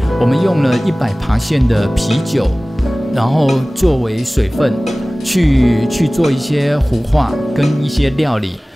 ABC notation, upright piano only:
X:1
M:4/4
L:1/8
Q:"Swing 16ths" 1/4=87
K:Bdor
V:1 name="Upright piano"
[A,,E,=G,=CB]3 z2 [A,,E,G,CB]2 z | [B,,F,A,Dc]3 z2 [B,,F,A,Dc]2 z | [B,,F,A,DG]3 z2 [B,,F,A,Dc]2 z |]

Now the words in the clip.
我们用了一百爬线的啤酒，然后作为水分，去去做一些糊化跟一些料理，